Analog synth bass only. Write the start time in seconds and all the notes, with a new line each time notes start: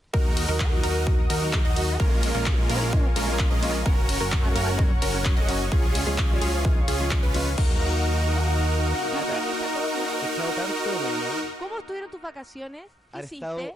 0.14 D#2
0.48 D#2
0.83 D#2
1.30 D#2
1.65 D#2
2.00 A#1
2.35 A#1
2.70 A#1
3.16 A#1
3.51 A#1
4.21 F#1
4.56 F#1
5.02 F#1
5.37 F#1
5.72 C#2
6.07 C#2
6.42 C#2
6.88 C#2
7.23 C#2
7.58 D#2